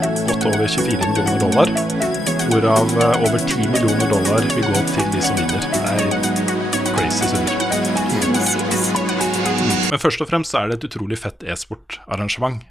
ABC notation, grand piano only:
X:1
M:4/4
L:1/8
Q:1/4=121
K:C#m
V:1 name="Grand piano"
e4 a f2 e | e4 f e2 d | c4 g f2 e | d4 g f2 d |
g4 b g f f |]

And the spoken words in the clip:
godt over 24 millioner dollar. Hvorav eh, over 10 millioner dollar vil gå til de som vinner. Det er crazy summer. Hinsides. Mm. Men først og fremst er det et utrolig fett e-sportarrangement.